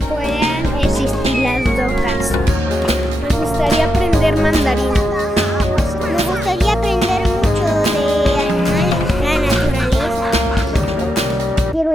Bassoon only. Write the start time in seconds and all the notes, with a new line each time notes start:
2.33 F3
2.51 F#3
3.32 A#3
4.14 G#3
4.37 G#3
5.62 F#3
5.79 G3
6.61 A#3
7.46 G#3
7.69 G#3
8.92 F3
9.10 F#3
9.95 A#3
10.77 G3
11.01 G3